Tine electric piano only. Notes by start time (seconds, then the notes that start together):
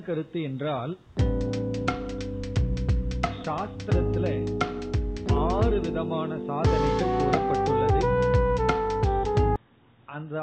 1.17 G3 C4 D4
1.21 B4
3.89 F#3 B3 D#4 G#4
5.26 G3 B3 F4
5.30 G#4
5.37 A4
6.62 G3 C4 D4
6.66 A#4
6.73 B4
9.35 F#3 B3 D#4
9.39 G#4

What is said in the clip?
கருத்து என்றால் சாஸ்திரத்துல ஆறு விதமான சாதனைகள் கூறப்பட்டுள்ளது. அந்த